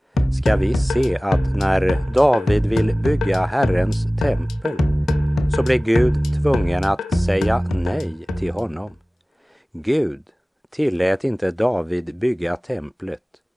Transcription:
0.17 fingered electric bass C2, kick
0.46 fingered electric bass C2, kick, cross-stick, closed hi-hat
0.74 kick
0.90 cross-stick
1.03 closed hi-hat
1.32 fingered electric bass C2, kick, cross-stick
1.61 closed hi-hat
1.89 kick, cross-stick
2.18 closed hi-hat
2.33 cross-stick
2.47 fingered electric bass A1, kick
2.76 fingered electric bass A1, kick, cross-stick, closed hi-hat
3.05 kick
3.21 cross-stick
3.34 closed hi-hat
3.63 fingered electric bass A1, kick, cross-stick
3.92 closed hi-hat
4.21 kick, cross-stick
4.50 closed hi-hat
4.65 cross-stick
4.79 fingered electric bass D2, kick
5.08 fingered electric bass D2, kick, cross-stick, closed hi-hat
5.37 kick
5.54 cross-stick
5.66 closed hi-hat
5.95 fingered electric bass D2, kick, cross-stick
6.25 closed hi-hat
6.54 kick, cross-stick
6.83 closed hi-hat
6.99 cross-stick
7.12 fingered electric bass F2, kick
7.41 fingered electric bass F2, kick, cross-stick, closed hi-hat
7.71 kick
7.87 cross-stick
8.00 closed hi-hat
8.29 fingered electric bass F2, kick, cross-stick
8.59 closed hi-hat
8.87 kick, cross-stick
9.17 closed hi-hat
9.32 cross-stick

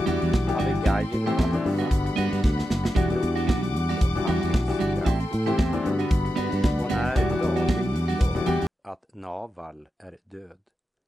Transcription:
Already playing: grand piano E3 G3 D4 F#4, string section G3 F#5 D6
0.06 fingered electric bass E2, grand piano E3 G3 D4 F#4, clean electric guitar G3 D4 F#4, closed hi-hat
0.21 fingered electric bass E2, clean electric guitar G3 D4 F#4, closed hi-hat
0.33 fingered electric bass B1, kick, snare
0.47 grand piano E3 G3 D4 G4, muted clean electric guitar stroke, closed hi-hat
0.59 fingered electric bass G1, clean electric guitar G3 D4 F#4, snare, closed hi-hat
0.74 muted clean electric guitar stroke, closed hi-hat
0.85 fingered electric bass A1, clean electric guitar C4 E4 G4, string section A4 G5 C6, kick, closed hi-hat
1.00 muted clean electric guitar stroke, closed hi-hat
1.12 fingered electric bass A2, muted clean electric guitar stroke, closed hi-hat
1.26 grand piano E3 A3 C4 G4, clean electric guitar C4 E4 G4, closed hi-hat
1.37 fingered electric bass E2, clean electric guitar C4 E4 G4, kick, snare
1.52 grand piano E3 A3 C4 D4, muted clean electric guitar stroke, closed hi-hat
1.64 fingered electric bass G2, grand piano D3 G3 B3 F4, string section G3 F#5 B5, muted clean electric guitar stroke, open hi-hat
1.72 grand piano F#4
1.78 clean electric guitar B3 D4 F#4, closed hi-hat
1.90 fingered electric bass G1, muted clean electric guitar stroke, kick, closed hi-hat
2.05 muted clean electric guitar stroke, closed hi-hat
2.16 fingered electric bass G2, clean electric guitar B3 D4 F#4, closed hi-hat
2.31 fingered electric bass G2, clean electric guitar B3 D4 F#4, closed hi-hat
2.43 fingered electric bass D2, muted clean electric guitar stroke, kick, snare
2.58 muted clean electric guitar stroke, snare
2.70 fingered electric bass F#1, snare
2.84 muted clean electric guitar stroke, snare
2.95 fingered electric bass E1, grand piano E3 G3 D4 F#4, clean electric guitar G3 D4 F#4, string section G3 F#5 D6, kick, closed hi-hat
3.10 grand piano E3 G3 D4 F#4, muted clean electric guitar stroke, closed hi-hat
3.22 fingered electric bass E2, muted clean electric guitar stroke, closed hi-hat
3.36 clean electric guitar G3 D4 F#4, closed hi-hat
3.47 fingered electric bass B1, clean electric guitar G3 D4 F#4, kick, snare
3.63 muted clean electric guitar stroke, closed hi-hat
3.74 fingered electric bass E2, muted clean electric guitar stroke, closed hi-hat
3.89 clean electric guitar G3 D4 F#4, closed hi-hat
4.01 fingered electric bass E1, muted clean electric guitar stroke, kick, closed hi-hat
4.15 grand piano E3 G3 D4 F#4, muted clean electric guitar stroke, closed hi-hat
4.27 fingered electric bass E2, grand piano E3 G3 D4 F#4, clean electric guitar G3 D4 F#4, closed hi-hat
4.41 fingered electric bass E2, clean electric guitar G3 D4 F#4, closed hi-hat
4.54 fingered electric bass B1, kick, snare
4.68 grand piano E3 G3 D4 F#4, muted clean electric guitar stroke, closed hi-hat
4.79 fingered electric bass G1, clean electric guitar G3 D4 F#4, snare, closed hi-hat
4.94 muted clean electric guitar stroke, closed hi-hat
5.05 fingered electric bass A1, clean electric guitar C4 E4 G4, string section A4 G5 C6, kick, closed hi-hat
5.20 muted clean electric guitar stroke, closed hi-hat
5.32 fingered electric bass A2, muted clean electric guitar stroke, closed hi-hat
5.46 grand piano E3 A3 C4 G4, clean electric guitar C4 E4 G4, closed hi-hat
5.58 fingered electric bass E2, clean electric guitar C4 E4 G4, kick, snare
5.73 grand piano E3 A3 C4 D4, muted clean electric guitar stroke, closed hi-hat
5.84 fingered electric bass G2, grand piano D3 G3 B3 F#4, string section G3 F#5 B5, muted clean electric guitar stroke, closed hi-hat
5.99 clean electric guitar B3 D4 F#4, closed hi-hat
6.11 fingered electric bass G1, muted clean electric guitar stroke, kick, closed hi-hat
6.25 muted clean electric guitar stroke, closed hi-hat
6.36 fingered electric bass G2, clean electric guitar B3 D4 F#4, grand piano B4, closed hi-hat
6.51 fingered electric bass G2, clean electric guitar B3 D4 F#4, closed hi-hat
6.64 fingered electric bass D2, grand piano D5, kick, snare
6.78 muted clean electric guitar stroke, closed hi-hat
6.90 fingered electric bass F#1, clean electric guitar B3 D4 F#4, grand piano F#5, closed hi-hat
7.05 muted clean electric guitar stroke, closed hi-hat
7.15 fingered electric bass E1, grand piano E3 G3 D4 F#4, clean electric guitar G3 D4 F#4, string section F#5 D6, kick, closed hi-hat
7.30 grand piano E3 F#3 D4 F#4, muted clean electric guitar stroke, closed hi-hat
7.37 grand piano G3
7.42 fingered electric bass E2, muted clean electric guitar stroke, closed hi-hat
7.56 clean electric guitar G3 D4 F#4, closed hi-hat
7.68 fingered electric bass B1, clean electric guitar G3 D4 F#4, kick, snare
7.82 muted clean electric guitar stroke, closed hi-hat
7.94 fingered electric bass E2, muted clean electric guitar stroke, closed hi-hat
8.08 clean electric guitar G3 D4 F#4, closed hi-hat
8.20 fingered electric bass E1, muted clean electric guitar stroke, kick, closed hi-hat
8.35 grand piano E3 G3 D4 F#4, muted clean electric guitar stroke, closed hi-hat
8.46 fingered electric bass E2, grand piano E3 G3 D4 G4, clean electric guitar G3 D4 F#4, closed hi-hat
8.60 fingered electric bass E2, clean electric guitar G3 D4 F#4, closed hi-hat

